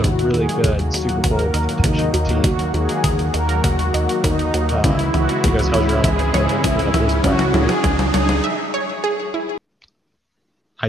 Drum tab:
HH |xxxxxxxxxxxxxxxx|xxxxxxxxxxxxxxxx|xxxxxxxxxxxxxxxx|xxxxxxxx--------|
T2 |o---o---o---o---|o---o---o---o---|o-o-o-o-o-o-o-o-|oooooooo--------|
BD |o---o---o---o---|o---o---o---o---|o---o---o---o---|o---o-----------|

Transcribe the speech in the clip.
a really good Super Bowl contention team. Um, you guys held your own and only ended up losing by a point. I